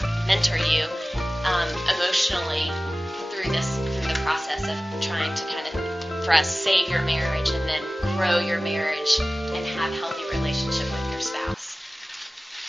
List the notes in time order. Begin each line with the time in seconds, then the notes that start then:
Already playing: D4 F4 A4 C5
0.01 A1 D5
0.05 F5
0.33 D4 F4 C5
0.57 D4 F4 A4 C5
0.62 E5
0.91 D4 F4 C5
1.07 D5
1.14 A#1 D4 F4 G#4 A#4
1.18 A#4 D5
1.48 D4 F4 A#4
1.74 D4 F4 G#4 A#4 C5
2.29 F2 F4
2.35 A#4
2.63 D4 F4 A#4
2.68 G4 A#4
2.85 D4 F4 G#4 A#4
2.92 F4 G#4
3.19 D4 F4 A#4
3.44 C2 C4 E4 G4 A#4
3.50 C5 E5
3.76 C4 E4 A#4
4.01 C4 E4 G4 A#4
4.05 E5 G5
4.58 G2
4.63 E5 A5
4.92 C4 E4 A#4
5.16 C4 E4 G4 A#4
5.20 E5 G5
5.50 C4 E4 A#4
5.66 F5
5.73 F2 E4 F4 A4 C5
5.79 F5
6.08 E4 F4 C5 E5
6.31 E4 F4 G4 A4 C5
6.66 C5 E5
6.88 C2 C5
6.92 F5
7.22 E4 F4 B4 C5 D5
7.44 E4 F4 A4 C5
7.49 C5
7.78 E4 F4 A4 C5
7.83 C5
8.02 G2 D4 F4 G4 C5
8.06 G4 D5
8.35 D4 F4 C5
8.59 D4 F4 G4 C5
8.92 A4
9.17 D2 D5
9.22 F5
9.51 D4 F4 C5
9.74 D4 F4 G4 C5
9.79 E5
10.08 D4 F4 B4 C5 D5
10.32 C2 C4 E4 G4 B4
10.64 C4 E4 A4 B4
10.69 C5
10.89 C4 E4 G4
10.93 B4
11.26 A4 C5
11.47 G2